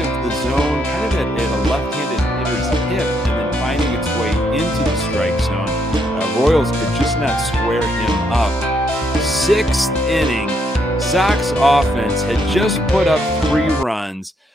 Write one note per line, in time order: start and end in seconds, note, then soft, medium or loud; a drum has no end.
0.00 0.34 C2 medium
0.00 0.30 C3 medium
0.00 0.31 G3 medium
0.00 0.30 C4 medium
0.04 0.29 E4 medium
0.04 closed hi-hat medium
0.30 0.56 G3 soft
0.30 0.57 C4 medium
0.30 0.57 E4 soft
0.30 open hi-hat medium
0.44 0.56 C2 medium
0.57 0.84 D2 medium
0.57 0.84 C3 medium
0.57 0.84 G3 medium
0.57 0.83 C4 medium
0.57 0.82 E4 medium
0.57 kick medium
0.57 snare medium
0.57 closed hi-hat medium
0.83 1.07 C2 medium
0.83 1.10 G3 soft
0.83 1.10 C4 soft
0.83 1.11 E4 medium
0.83 open hi-hat medium
1.10 1.38 C3 medium
1.10 1.34 C3 medium
1.10 1.38 G3 medium
1.10 1.37 C4 medium
1.10 1.36 E4 medium
1.10 kick medium
1.10 closed hi-hat medium
1.37 1.83 C2 medium
1.37 1.64 G3 soft
1.37 1.64 C4 soft
1.37 1.64 E4 medium
1.37 open hi-hat medium
1.64 1.91 C3 medium
1.64 1.92 G3 medium
1.64 1.91 C4 medium
1.64 1.90 E4 medium
1.64 kick medium
1.64 snare medium
1.64 closed hi-hat medium
1.92 2.18 G3 medium
1.92 2.19 C4 medium
1.92 2.18 E4 medium
1.92 open hi-hat medium
2.18 2.53 B1 medium
2.18 2.45 B2 medium
2.18 2.45 F3 medium
2.18 2.45 B3 medium
2.18 2.43 D4 medium
2.18 2.46 D5 loud
2.18 kick loud
2.18 closed hi-hat medium
2.45 2.71 F3 soft
2.45 2.71 B3 soft
2.45 2.72 D4 soft
2.45 2.72 F5 loud
2.45 open hi-hat medium
2.58 2.70 C2 medium
2.71 2.95 B1 medium
2.71 2.99 B2 medium
2.71 2.99 F3 medium
2.71 2.98 B3 medium
2.71 2.97 D4 medium
2.71 2.99 D5 medium
2.71 kick loud
2.71 snare medium
2.71 closed hi-hat medium
2.98 3.33 C2 medium
2.98 3.24 F3 soft
2.98 3.25 B3 soft
2.98 3.25 D4 soft
2.98 3.26 B4 medium
2.98 open hi-hat medium
3.24 3.52 B2 medium
3.24 3.52 F3 medium
3.24 3.52 B3 medium
3.24 3.50 D4 medium
3.24 3.79 D5 medium
3.24 kick loud
3.24 closed hi-hat medium
3.52 3.79 B1 medium
3.52 3.79 F3 soft
3.52 3.79 B3 soft
3.52 3.79 D4 soft
3.52 open hi-hat medium
3.79 4.02 A1 medium
3.79 4.06 B2 medium
3.79 4.06 F3 medium
3.79 4.05 B3 medium
3.79 4.04 D4 medium
3.79 kick loud
3.79 snare medium
3.79 closed hi-hat medium
4.05 4.29 E2 medium
4.05 4.33 F3 soft
4.05 4.33 B3 medium
4.05 4.33 D4 medium
4.05 open hi-hat medium
4.32 4.67 A1 medium
4.32 4.59 A2 medium
4.32 4.60 E3 medium
4.32 4.60 A3 medium
4.32 4.59 C4 medium
4.32 4.57 E4 medium
4.32 4.61 C5 medium
4.32 kick medium
4.32 closed hi-hat medium
4.58 4.85 A3 soft
4.58 4.86 C4 soft
4.58 4.86 E4 soft
4.58 4.88 E5 loud
4.58 open hi-hat medium
4.73 4.84 B1 medium
4.85 5.09 A1 medium
4.85 5.13 A2 medium
4.85 5.13 E3 medium
4.85 5.13 A3 medium
4.85 5.12 C4 medium
4.85 5.00 D4 medium
4.85 5.11 E4 medium
4.85 5.14 D5 medium
4.85 kick loud
4.85 snare medium
4.85 closed hi-hat medium
5.00 6.53 E4 soft
5.12 5.36 E2 medium
5.12 5.38 A3 soft
5.12 5.39 C4 soft
5.12 5.40 E4 soft
5.12 5.94 C5 medium
5.12 open hi-hat medium
5.39 5.62 A2 medium
5.39 5.66 E3 medium
5.39 5.67 A3 medium
5.39 5.66 C4 medium
5.39 5.65 E4 medium
5.39 kick loud
5.39 closed hi-hat medium
5.66 6.12 A1 medium
5.66 5.92 A3 soft
5.66 5.93 C4 soft
5.66 5.93 E4 soft
5.66 open hi-hat medium
5.93 6.20 A2 medium
5.93 6.20 E3 medium
5.93 6.20 A3 medium
5.93 6.19 C4 medium
5.93 6.18 E4 medium
5.93 kick medium
5.93 snare medium
5.93 closed hi-hat medium
6.19 6.46 A3 soft
6.19 6.47 C4 medium
6.19 6.47 E4 medium
6.19 open hi-hat medium
6.46 6.81 A#1 loud
6.46 6.73 A#2 medium
6.46 6.74 D3 medium
6.46 6.74 F3 medium
6.46 6.73 A#3 medium
6.46 6.71 F4 medium
6.46 6.76 A#4 medium
6.46 kick loud
6.46 closed hi-hat medium
6.73 6.99 F3 soft
6.73 7.00 A#3 soft
6.73 7.00 F4 soft
6.73 6.89 D5 medium
6.73 open hi-hat medium
6.87 6.99 A1 medium
6.87 7.29 F5 loud
7.00 7.23 A#1 medium
7.00 7.27 A#2 medium
7.00 7.27 D3 medium
7.00 7.27 F3 medium
7.00 7.27 A#3 medium
7.00 7.25 F4 medium
7.00 kick loud
7.00 snare medium
7.00 closed hi-hat medium
7.26 7.62 C2 medium
7.26 7.53 F3 soft
7.26 7.54 A#3 soft
7.26 7.54 F4 soft
7.26 7.53 G5 loud
7.26 open hi-hat medium
7.53 7.81 D3 medium
7.53 7.81 F3 medium
7.53 7.81 A#3 medium
7.53 7.79 F4 medium
7.53 7.66 A5 loud
7.53 kick medium
7.53 closed hi-hat medium
7.81 8.04 A#1 medium
7.81 8.07 F3 soft
7.81 8.08 A#3 soft
7.81 8.08 F4 soft
7.81 8.31 A#5 loud
7.81 open hi-hat medium
8.08 8.30 F2 medium
8.08 8.34 A#2 medium
8.08 8.35 D3 medium
8.08 8.35 F3 medium
8.08 8.35 A#3 medium
8.08 8.33 F4 medium
8.08 kick medium
8.08 snare medium
8.08 closed hi-hat medium
8.34 8.92 C2 medium
8.34 8.61 C3 medium
8.34 8.60 G3 soft
8.34 8.61 C4 medium
8.34 8.61 E4 soft
8.34 kick medium
8.34 open hi-hat medium
8.61 8.88 C3 medium
8.61 8.88 G3 medium
8.61 8.88 C4 medium
8.61 8.86 E4 loud
8.61 8.90 G5 loud
8.61 closed hi-hat medium
8.87 9.13 G3 soft
8.87 9.14 C4 soft
8.87 9.15 E4 medium
8.87 9.19 E5 loud
8.87 open hi-hat medium
9.02 9.13 C2 medium
9.14 9.38 D2 medium
9.14 9.41 C3 medium
9.14 9.41 G3 medium
9.14 9.41 C4 medium
9.14 9.39 E4 medium
9.14 9.73 D5 medium
9.14 kick loud
9.14 snare medium
9.14 closed hi-hat medium
9.40 9.64 C2 medium
9.40 9.67 G3 soft
9.40 9.68 C4 soft
9.40 9.68 E4 soft
9.40 open hi-hat medium
9.67 9.94 C3 medium
9.67 9.91 C3 medium
9.67 9.95 G3 medium
9.67 9.94 C4 medium
9.67 9.93 E4 medium
9.67 kick loud
9.67 closed hi-hat medium
9.71 10.50 C5 medium
9.94 10.41 C2 medium
9.94 10.21 G3 soft
9.94 10.21 C4 soft
9.94 10.21 E4 soft
9.94 open hi-hat medium
10.21 10.48 C3 medium
10.21 10.49 G3 medium
10.21 10.48 C4 medium
10.21 10.47 E4 medium
10.21 kick medium
10.21 snare medium
10.21 closed hi-hat medium
10.48 10.75 G3 soft
10.48 10.76 C4 medium
10.48 10.75 E4 soft
10.48 open hi-hat medium
10.75 11.10 B1 loud
10.75 11.02 B2 medium
10.75 11.02 F3 medium
10.75 11.02 B3 medium
10.75 11.01 D4 medium
10.75 11.00 B4 medium
10.75 kick loud
10.75 closed hi-hat medium
11.02 11.28 F3 soft
11.02 11.29 B3 soft
11.02 11.29 D4 soft
11.02 11.30 D5 loud
11.02 open hi-hat medium
11.15 11.27 C2 medium
11.29 11.51 B1 medium
11.29 11.55 B2 medium
11.29 11.56 F3 medium
11.29 11.55 B3 medium
11.29 11.54 D4 medium
11.29 11.81 B4 loud
11.29 kick loud
11.29 snare medium
11.29 closed hi-hat medium
11.55 11.78 D2 medium
11.55 11.82 F3 soft
11.55 11.82 B3 soft
11.55 11.82 D4 soft
11.55 open hi-hat medium
11.81 12.05 G1 medium
11.81 12.94 G2 medium
11.81 12.09 D3 medium
11.81 12.09 G3 medium
11.81 12.09 B3 medium
11.81 12.08 D4 medium
11.81 12.58 B4 medium
11.81 kick medium
11.81 closed hi-hat medium
12.09 12.32 G1 medium
12.09 12.36 G3 soft
12.09 12.36 B3 soft
12.09 12.36 D4 medium
12.09 open hi-hat medium
12.36 12.62 D2 medium
12.36 12.62 G2 medium
12.36 12.63 D3 medium
12.36 12.63 G3 medium
12.36 12.63 B3 medium
12.36 12.61 D4 medium
12.36 kick medium
12.36 snare soft
12.49 high tom soft
12.62 12.85 A1 medium
12.62 12.90 G3 soft
12.62 12.90 B3 medium
12.62 12.89 D4 medium
12.62 mid tom medium
12.76 floor tom medium
12.89 13.12 D2 loud
12.89 13.16 D3 medium
12.89 13.16 A3 medium
12.89 13.16 C4 medium
12.89 13.15 F4 medium
12.89 13.17 C5 loud
12.89 kick loud
12.89 crash medium
13.15 13.41 A3 soft
13.15 13.42 C4 soft
13.15 13.43 F4 soft
13.15 13.40 F5 medium
13.15 open hi-hat medium
13.29 13.40 D2 medium
13.41 13.65 E2 medium
13.41 13.68 D3 medium
13.41 13.69 A3 medium
13.41 13.69 C4 medium
13.41 13.68 F4 medium
13.41 13.69 E5 loud
13.41 kick loud
13.41 snare loud
13.41 closed hi-hat medium
13.67 13.83 D2 medium
13.67 13.83 C4 soft
13.67 13.83 F4 soft
13.67 13.83 D5 medium
13.67 open hi-hat medium
13.72 13.83 A3 soft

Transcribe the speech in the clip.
of the zone, kind of at, at a left handed hitter's hip, and then finding its way into the strike zone. Uh, Royals could just not square him up sixth inning, Sox offense had just put up three runs